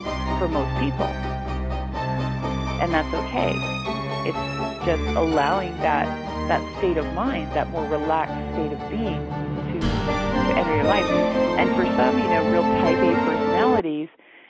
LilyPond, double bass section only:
\new Staff \with { instrumentName = "Double bass section" } { \clef bass \time 4/4 \key c \dorian \tempo 4 = 123 c,4 c,4 c,4 c,4 | \key d \phrygian c,4 c,4 c,4 c,4 | cis,4 cis,4 d,4 d,4 | ees,4 ees,4 c,4 c,4 |
d,4 d,4 d,4 d,4 | g,16 g,16 g,16 g,16 g,16 g,16 r16 g,16 f,16 f,16 f,16 r16 f,16 f,16 f,16 f,16 | fis,,16 fis,,16 fis,,16 fis,,16 fis,,16 fis,,16 r16 fis,,16 fis,,16 fis,,16 fis,,16 r16 fis,,16 fis,,16 fis,,16 fis,,16 | }